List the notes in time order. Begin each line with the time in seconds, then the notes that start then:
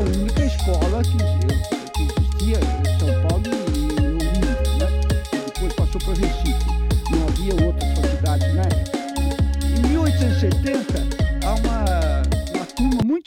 Already playing: G#4 A#4, swell
0.06 kick, snare, closed hi-hat
0.13 F#1, closed hi-hat, tambourine
0.28 C#2, cross-stick, closed hi-hat, tambourine
0.36 C#2 G#4 D#5, kick, tambourine, crash
0.59 C#2 F5, closed hi-hat, tambourine
0.74 closed hi-hat, tambourine
0.82 C#5, snare, tambourine
0.97 F2
1.04 closed hi-hat, tambourine
1.19 D#5, cross-stick, closed hi-hat, tambourine
1.27 tambourine
1.42 closed hi-hat
1.49 D#5, kick, cross-stick, closed hi-hat, tambourine
1.64 closed hi-hat, tambourine
1.72 F5, snare, tambourine
1.87 closed hi-hat
1.94 C#2 G#5, closed hi-hat, tambourine
2.09 cross-stick, closed hi-hat, tambourine
2.17 C#2, kick
2.32 closed hi-hat
2.40 C#2, closed hi-hat, tambourine
2.54 closed hi-hat, tambourine
2.61 F#5, snare, tambourine
2.77 F2
2.85 D#5, closed hi-hat, tambourine
3.00 cross-stick, closed hi-hat, tambourine
3.07 C5, tambourine
3.29 kick, cross-stick, closed hi-hat, tambourine
3.44 C5, closed hi-hat, tambourine
3.52 snare, tambourine
3.67 kick, snare, closed hi-hat
3.74 G#1, closed hi-hat, tambourine
3.90 cross-stick, closed hi-hat, tambourine
3.97 G#1 C#5, kick, tambourine
4.20 G#1 D#5, closed hi-hat, tambourine
4.34 closed hi-hat, tambourine
4.42 C5, snare, tambourine
4.57 C#2
4.65 closed hi-hat, tambourine
4.80 C#5, cross-stick, closed hi-hat, tambourine
4.88 tambourine
5.02 closed hi-hat
5.10 C#5, kick, cross-stick, closed hi-hat, tambourine
5.25 closed hi-hat, tambourine
5.33 D#5, snare, tambourine
5.48 closed hi-hat
5.55 F#1 F#5, closed hi-hat, tambourine
5.70 cross-stick, closed hi-hat, tambourine
5.78 F#1, kick, tambourine
5.93 closed hi-hat
6.00 F#1, closed hi-hat, tambourine
6.15 closed hi-hat, tambourine
6.23 F5, snare, tambourine
6.38 A#1
6.45 F#5, closed hi-hat, tambourine
6.60 cross-stick, closed hi-hat, tambourine
6.68 G#5, tambourine
6.91 kick, cross-stick, closed hi-hat, tambourine
7.05 G#5, closed hi-hat, tambourine
7.13 snare, tambourine
7.28 F#1, kick, snare, closed hi-hat
7.36 closed hi-hat, tambourine
7.50 cross-stick, closed hi-hat, tambourine
7.58 C#2 C#4 D#5, kick, tambourine
7.81 C#2 F5, closed hi-hat, tambourine
7.95 closed hi-hat, tambourine
8.03 C#5, snare, tambourine
8.18 F2
8.26 closed hi-hat, tambourine
8.41 D#5, cross-stick, closed hi-hat, tambourine
8.49 tambourine
8.63 closed hi-hat
8.70 D#5, kick, cross-stick, closed hi-hat, tambourine
8.86 closed hi-hat, tambourine
8.94 F5, snare, tambourine
9.09 closed hi-hat
9.16 C#2 G#5, closed hi-hat, tambourine
9.31 cross-stick, closed hi-hat, tambourine
9.39 C#2, kick
9.54 closed hi-hat
9.61 C#2, closed hi-hat, tambourine
9.76 closed hi-hat, tambourine
9.84 F#5, snare, tambourine
9.99 F2
10.06 D#5, closed hi-hat, tambourine
10.21 cross-stick, closed hi-hat, tambourine
10.29 C5, tambourine
10.51 kick, cross-stick, closed hi-hat, tambourine
10.66 C5, closed hi-hat, tambourine
10.74 snare, tambourine
10.89 kick, snare, closed hi-hat
10.96 G#1, closed hi-hat, tambourine
11.11 cross-stick, closed hi-hat, tambourine
11.19 G#1 D#5, kick, tambourine
11.42 G#1 F5, closed hi-hat, tambourine
11.56 closed hi-hat, tambourine
11.64 C#5, snare, tambourine
11.79 C#2
11.87 closed hi-hat, tambourine
12.02 D#5, cross-stick, closed hi-hat, tambourine
12.09 tambourine
12.24 closed hi-hat
12.32 D#5, kick, cross-stick, closed hi-hat, tambourine
12.47 closed hi-hat, tambourine
12.54 F5, snare, tambourine
12.69 closed hi-hat
12.77 F#1 G#5, closed hi-hat, tambourine
12.91 cross-stick, closed hi-hat, tambourine
12.99 tambourine